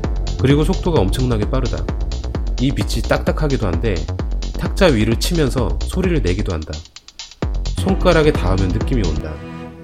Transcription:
<<
  \new Staff \with { instrumentName = "Analog synth bass" } { \clef bass \time 4/4 \key fis \minor \tempo 4 = 130 r16 fis,,16 fis,,16 fis,16 r16 fis,,16 fis,,16 fis,,16 r16 a,,16 a,,16 a,,16 r16 fis,,16 fis,,16 fis,,16 | r16 b,,16 b,,16 b,,16 r16 fis,,16 fis,,16 fis,,16 r16 b,,16 b,,16 b,,16 r16 fis,,16 fis,,16 fis,,16 | r16 fis,,16 fis,,16 fis,16 r16 fis,,16 fis,,16 fis,,16 r16 a,,16 a,,16 a,,16 r16 fis,,16 fis,,16 fis,,16 | r16 b,,16 b,,16 b,,16 r16 fis,,16 fis,,16 fis,,16 r2 |
r16 fis,,16 fis,,16 fis,16 r16 fis,,16 fis,,16 fis,,16 r16 a,,16 a,,16 a,,16 r16 fis,,16 fis,,16 fis,,16 | }
  \new DrumStaff \with { instrumentName = "Drums" } \drummode { \time 4/4 <hh bd>16 hh16 hho16 hh16 <hh bd>16 hh16 hho16 hh16 <hh bd>16 hh16 hho16 hh16 <hh bd>16 hh16 hho16 hh16 | <hh bd>16 hh16 hho16 hh16 <hh bd>16 hh16 hho16 hh16 <hh bd>16 hh16 hho16 hh16 <hh bd>16 hh16 hho16 hh16 | <hh bd>16 hh16 hho16 hh16 <hh bd>16 hh16 hho16 hh16 <hh bd>16 hh16 hho16 hh16 <hh bd>16 hh16 hho16 hh16 | <hh bd>16 hh16 hho16 hh16 <hh bd>16 hh16 hho16 hh16 hh16 hh16 hho16 hh16 hh16 hh16 hho16 hh16 |
<hh bd>16 hh16 hho16 hh16 <hh bd>16 hh16 hho16 hh16 <hh bd>16 hh16 hho16 hh16 <hh bd>16 hh16 hho16 hh16 | }
>>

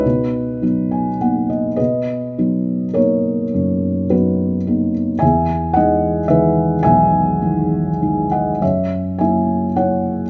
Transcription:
<<
  \new Staff \with { instrumentName = "Felt piano" } { \time 3/4 \key b \major \tempo 4 = 105 << { r4. gis''8 fis''8 dis''8 | r2. | r2. | r2. |
r2. | r2. | } \\ { <dis' fis' b'>2 r4 | <b' dis''>2 <ais' cis''>4~ | <ais' cis''>4 <fis' b'>4. r8 | <e'' gis''>4 <dis'' fis''>4 <b' e''>4 |
<e'' gis''>2~ <e'' gis''>8 <dis'' fis''>8 | <cis'' e''>4 <e'' gis''>4 <cis'' fis''>4 | } >> }
  \new Staff \with { instrumentName = "Felt piano" } { \time 3/4 \key b \major b,4 <fis b dis'>4 <ais b dis'>4 | b,4 <fis b dis'>4 <ais b dis'>4 | fis,4 <fis b dis'>4 <ais b dis'>4 | e,4 <e gis dis'>4 <dis e gis>4 |
b,,4 <dis e gis>4 <e gis dis'>4 | fis,4 <fis ais e'>4 <fis ais e'>4 | }
>>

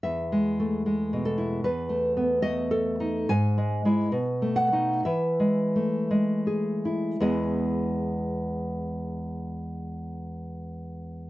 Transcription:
\new Staff \with { instrumentName = "Nylon-string guitar" } { \time 2/4 \key e \major \tempo 4 = 60 << { e''4. a'8 | b'4 dis''4 | gis''4. fis''8 | e''4. r8 |
<e, gis b e' gis'>2~ | <e, gis b e' gis'>2 | } \\ { \tuplet 3/2 { e,8 gis8 a8 gis8 b,8 e'8 } | \tuplet 3/2 { e,8 a8 b8 a8 a'8 dis'8 } | \tuplet 3/2 { gis,8 gis8 <gis e'>8 b,8 a8 <a dis'>8 } | \tuplet 3/2 { e8 gis8 a8 gis8 gis'8 e'8 } |
r2 | r2 | } >> }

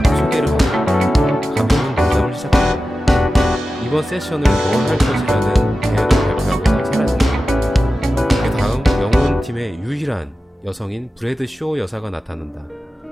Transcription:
<<
  \new Staff \with { instrumentName = "Tine electric piano" } { \time 4/4 \key e \dorian \tempo 4 = 109 <cis' e' fis' gis' a'>8. r8 <cis' e' fis' a'>16 <cis' e' fis' gis' a'>4~ <cis' e' fis' gis' a'>16 r8. <d' fis' g' b'>8 | r8 <d' fis' g' b'>8 r8 <d' fis' g' b' b''>8 <d' fis' g' b' b''>8 r4. | <d' fis' a' b'>4 r8 <d' fis' a' b'>8. r8 <d' fis' a' b'>8. r8 | <cis' e' g' b'>4 r8 <cis' e' g' b'>8. r8 <cis' e' g' b'>8. r8 |
<d' fis' g' b'>16 r16 <d' fis' g' b'>8 r2. | }
  \new Staff \with { instrumentName = "Analog polysynth" } { \time 4/4 \key e \dorian r16 <b b'>16 r16 <a a'>16 r8 <b b'>16 r16 <a a'>8 r4. | r1 | r1 | r1 |
r1 | }
  \new Staff \with { instrumentName = "Clean electric guitar" } { \time 4/4 \key e \dorian d'16 r16 b16 r8 a16 r16 b16 r16 cis'16 r16 b16 r8 d'16 g'16 | r1 | g16 r16 a16 r8 b16 d'16 r8. d'16 r16 e'16 r8 fis'16 | a16 r16 a16 r8 b16 cis'16 r8. cis'16 r8 a16 b16 r16 |
b8 b8 r2. | }
  \new Staff \with { instrumentName = "Analog synth pad" } { \time 4/4 \key e \dorian << { <d e'>2.~ <d e'>8 <e fis'>8~ | <e fis'>1 | <d fis'>1 | <cis e'>1 |
<d g b e' fis'>8 r2. r8 | } \\ { <fis a cis'>2.~ <fis a cis'>8 <g b d'>8~ | <g b d'>1 | <g a b>1~ | <g a b>1 |
r1 | } >> }
  \new Staff \with { instrumentName = "Analog synth bass" } { \clef bass \time 4/4 \key e \dorian d,8 r16 d,8 r16 fis,8 d8 r16 a,16 d16 r16 e,16 d,16 | r8 e,,8 r8 e,,8 e,,8 r4. | g,,16 r8 a,,16 b,,8 g,,8 a,,8 a,,8 g,,8 g,,8 | a,,16 r8 b,,16 cis,8 a,,8 b,,8 b,,8 a,,8 fis,,8 |
e,,16 r16 e,,8 r2. | }
  \new DrumStaff \with { instrumentName = "Drums" } \drummode { \time 4/4 <hh bd>8 hh16 hh16 <hc hh bd sn>8 hh16 hh16 <hh bd>8 hh16 hh16 <hc hh bd sn>16 hh16 hho16 hh16 | r8 <cymc bd sn>8 r8 <bd sn>8 <cymc bd sn>4 r4 | <cymc bd>8 hh16 hh16 <hc hh bd sn>8 hh16 hh16 <hh bd>8 hh16 hh16 <hc hh bd sn>8 hho16 hh16 | <hh bd>8 hh16 hh16 <hc hh bd sn>8 hh16 hh16 <hh bd>8 hh16 hh16 <hc hh bd sn>16 hh16 hho16 hh16 |
<bd sn>8 <cymc bd>8 r4 r4 r4 | }
>>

